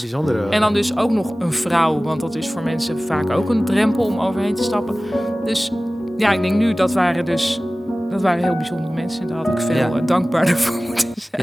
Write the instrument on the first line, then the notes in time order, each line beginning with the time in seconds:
felt piano
0.23 F#2
0.48 C#4
0.74 B3
1.00 C#4
1.25 A#3
1.48 F#4
1.72 A#3
1.95 G#3
2.18 A#3
2.41 C#4
2.65 A#3
2.88 F#4
3.12 F#2
3.37 C#4
3.60 B3
3.83 C#4
4.09 A#3
4.35 F#4
4.58 A#3 B4
4.87 G#3
5.12 A#3 C#5
5.42 C#4
5.72 A#3
5.99 F#4
6.25 F#2 D#5
6.53 C#4
6.81 B3
7.07 C#4
7.30 A#3 C#5
7.60 F#4
7.88 A#3
8.17 G#3
8.44 A#3 F#5
8.72 C#4
8.97 A#3
9.21 F#4
9.45 A#2 D#5
9.70 C#4
9.95 B3
10.18 C#4
10.41 A#3 C#5
10.65 F4
10.89 A#3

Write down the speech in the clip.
Bijzondere, en dan dus ook nog een vrouw, want dat is voor mensen vaak ook een drempel om overheen te stappen. Dus ja, ik denk nu dat waren dus dat waren heel bijzondere mensen. Daar had ik veel uh, dankbaarder voor moeten zijn.